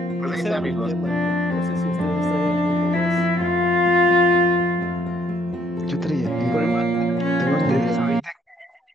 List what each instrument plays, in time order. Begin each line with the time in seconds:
Already playing: steel-string acoustic guitar F3 A#3 C4, cello C4
0.10 steel-string acoustic guitar F4
0.33 steel-string acoustic guitar C4
0.56 steel-string acoustic guitar F2 A3
0.81 steel-string acoustic guitar C4
1.06 steel-string acoustic guitar A3, cello D4
1.28 steel-string acoustic guitar F3 C4
1.50 cello C4, steel-string acoustic guitar A4
1.76 steel-string acoustic guitar C4
1.98 steel-string acoustic guitar F2 A3, cello D4
2.24 steel-string acoustic guitar C4
2.46 steel-string acoustic guitar A3
2.69 steel-string acoustic guitar F3 C4
2.93 steel-string acoustic guitar C4, cello E4
3.17 steel-string acoustic guitar C4
3.40 steel-string acoustic guitar F2 A3, cello F4
3.64 steel-string acoustic guitar C4
3.86 steel-string acoustic guitar A3
4.09 steel-string acoustic guitar F3 C4
4.34 steel-string acoustic guitar C4
4.59 steel-string acoustic guitar C4
4.81 steel-string acoustic guitar F2 A3
5.06 steel-string acoustic guitar C4
5.29 steel-string acoustic guitar A3
5.53 steel-string acoustic guitar F3 C4
5.77 steel-string acoustic guitar A4
6.00 steel-string acoustic guitar C4
6.23 steel-string acoustic guitar A#2 F3 A#3 C#4 F4
6.27 cello A#3
6.47 steel-string acoustic guitar C#4
6.71 steel-string acoustic guitar A#3
6.94 steel-string acoustic guitar F3 C#4
7.17 cello C#4, steel-string acoustic guitar F4
7.40 steel-string acoustic guitar C#4
7.46 cello C4
7.64 steel-string acoustic guitar A#2 A#3
7.70 cello A#3
7.88 steel-string acoustic guitar C#4